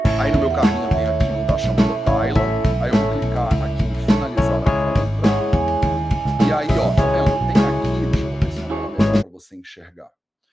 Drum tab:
CC |x---------------|----------------|----------------|----------------|
RD |--x-x-xxx-xxx-x-|x-x-x-xxx-xxx-x-|x-x-x-xxx-x-x-x-|x-x-x-x-x-xx----|
HH |----------------|----------------|--------------o-|p---------------|
SD |----o------oo---|--o-o-------o---|--o-o------oo---|--o-o------o--oo|
BD |o-o---o-o-o---o-|o-o-----o-o---o-|o-o---o-o-o---o-|o-o-----o-o-----|